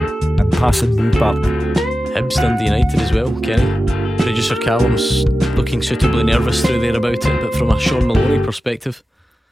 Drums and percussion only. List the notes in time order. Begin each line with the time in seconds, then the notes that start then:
0.08 closed hi-hat
0.21 closed hi-hat
0.38 kick
0.52 snare, closed hi-hat
0.69 kick
0.82 snare, closed hi-hat
1.13 kick, closed hi-hat
1.43 kick, closed hi-hat
1.60 closed hi-hat
1.75 snare, closed hi-hat
1.91 closed hi-hat
2.06 closed hi-hat
2.36 closed hi-hat
2.66 closed hi-hat
2.82 kick
2.96 snare, closed hi-hat
3.12 kick, closed hi-hat
3.26 closed hi-hat
3.57 kick, closed hi-hat
3.88 kick, closed hi-hat
4.18 snare, closed hi-hat
4.48 closed hi-hat
4.79 closed hi-hat
4.97 closed hi-hat
5.10 closed hi-hat
5.26 kick
5.40 snare, closed hi-hat
5.57 kick
5.71 closed hi-hat
6.02 kick, closed hi-hat
6.32 kick, closed hi-hat
6.49 closed hi-hat
6.63 snare, closed hi-hat
6.80 closed hi-hat
6.94 closed hi-hat
7.24 closed hi-hat
7.54 closed hi-hat
7.70 kick
7.85 snare, closed hi-hat
8.01 kick, closed hi-hat
8.15 kick, crash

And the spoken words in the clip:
and Pass and Move Bartley. Hibs Dundee United as well, Kenny. Producer Callum's looking suitably nervous through there about it, but from a Shaun Maloney perspective,